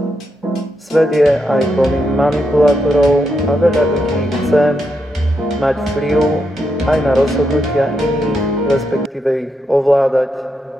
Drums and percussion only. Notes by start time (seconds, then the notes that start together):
0.20 closed hi-hat
0.55 closed hi-hat
0.90 closed hi-hat
1.13 closed hi-hat
1.26 kick, ride
1.61 kick, hi-hat pedal, ride
1.84 kick, ride
2.32 kick, ride
2.68 kick, hi-hat pedal, ride
2.91 ride
3.03 kick, hi-hat pedal, ride
3.26 ride
3.38 kick, ride
3.73 kick, hi-hat pedal, ride
3.96 kick, ride
4.08 kick, ride
4.32 snare, ride
4.79 kick, hi-hat pedal, ride
5.15 kick, ride
5.50 kick, ride
5.86 kick, hi-hat pedal, ride
6.09 kick, ride
6.21 ride
6.56 kick, ride
6.80 kick, ride
6.92 hi-hat pedal
7.15 snare, ride
7.28 kick, hi-hat pedal, ride
7.50 ride
7.64 kick, ride
7.99 kick, hi-hat pedal, ride
8.22 ride
8.35 kick, ride
8.70 kick, ride